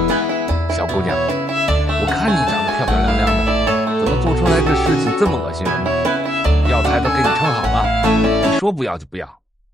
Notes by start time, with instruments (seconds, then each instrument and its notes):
Already playing: five-string banjo E3 E4
0.08 steel-string acoustic guitar E3 G#3 B3 E4, mandolin B3 E4 B4 G#5, five-string banjo B3
0.29 five-string banjo E4
0.48 steel-string acoustic guitar E2, upright bass E2, five-string banjo E4
0.69 five-string banjo E4
0.89 steel-string acoustic guitar B2, five-string banjo B3
1.09 five-string banjo E4, fiddle C#5
1.28 steel-string acoustic guitar C#3, five-string banjo E4, fiddle B4
1.49 five-string banjo E4, fiddle E5
1.68 upright bass D2, steel-string acoustic guitar D3, five-string banjo D4, fiddle D5
1.89 five-string banjo A3, fiddle E5
2.08 steel-string acoustic guitar C#3, five-string banjo F#4, fiddle F#5
2.27 five-string banjo A3, fiddle G#5
2.47 steel-string acoustic guitar G#3, five-string banjo D4, fiddle A5
2.68 five-string banjo F#4, fiddle G#5
2.87 upright bass A1, steel-string acoustic guitar A2, five-string banjo A3, fiddle F#5
3.07 five-string banjo E4, fiddle F5
3.27 steel-string acoustic guitar G#2, five-string banjo A4, fiddle E5
3.47 five-string banjo E4, fiddle D5
3.67 steel-string acoustic guitar A2, five-string banjo A4, fiddle C#5
3.87 five-string banjo A3, fiddle A4
4.06 upright bass B1, steel-string acoustic guitar B2, five-string banjo F#3, fiddle B4
4.27 five-string banjo F#4, fiddle A4
4.45 steel-string acoustic guitar B2 D#3 C#4 F#4, five-string banjo C#4, fiddle G#4
4.66 steel-string acoustic guitar C#4 F#4, fiddle G4, five-string banjo A4
4.85 steel-string acoustic guitar B2 D#3 C#4 F#4, five-string banjo F#4, fiddle F#4
5.06 steel-string acoustic guitar C#4 F#4, fiddle F#4, five-string banjo A4
5.25 steel-string acoustic guitar E2, upright bass E2, five-string banjo E3
5.65 steel-string acoustic guitar B2, mandolin B3 E4 B4 G#5, five-string banjo E4
5.85 five-string banjo E4, fiddle C#5
6.05 steel-string acoustic guitar C#3, mandolin B3 E4 B4 G#5, five-string banjo E4, fiddle B4
6.25 five-string banjo E4, fiddle E5
6.44 upright bass D2, steel-string acoustic guitar D3, five-string banjo F#3, fiddle D5
6.64 five-string banjo F#4, fiddle E5
6.84 mandolin A3 F#4 D5 F#5, steel-string acoustic guitar C#4, five-string banjo D4, fiddle F#5
7.05 five-string banjo A4, fiddle G#5
7.24 steel-string acoustic guitar B2, mandolin A3 F#4 D5 F#5, five-string banjo F#4, fiddle A5
7.44 five-string banjo A4, fiddle G#5
7.63 upright bass A1, steel-string acoustic guitar A2, five-string banjo C#4, fiddle F#5
7.84 five-string banjo E4, fiddle F5
8.03 steel-string acoustic guitar E3 A3 C#4 E4, mandolin A3 E4 C#5 A5, five-string banjo A3, fiddle E5
8.24 five-string banjo C#4, steel-string acoustic guitar C#4 E4, fiddle D5
8.42 steel-string acoustic guitar E3 A3 C#4 E4, mandolin A3 E4 C#5 A5, five-string banjo E4, fiddle C#5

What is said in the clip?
小姑娘，我看你长得漂漂亮亮的，怎么做出来这事情这么恶心人呢？药材都给你称好了，你说不要就不要，